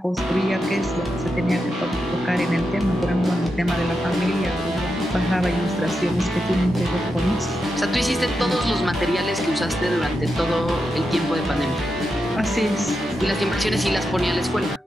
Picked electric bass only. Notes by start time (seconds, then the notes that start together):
3.68 E1
4.12 G1
4.45 E2
4.78 D2
5.11 A#1
5.33 E1
5.44 G1
5.87 D2
6.09 E1
6.20 A1
6.53 G1
6.64 E1
6.86 A1
7.08 E1
7.19 E1
7.62 G1
7.95 E2
8.28 D2
8.61 A#1
8.82 E1
8.94 G1
9.38 D2
9.59 E1
9.71 A1
10.03 G1
10.14 E1
10.36 A1
10.58 E1
10.69 E1
11.12 G1
11.45 E2
11.78 D2
12.11 A#1
12.33 E1
12.44 G1
12.87 D2
13.09 E1
13.21 A1
13.53 G1
13.64 E1
13.86 A1
14.08 E1
14.19 E1
14.62 G1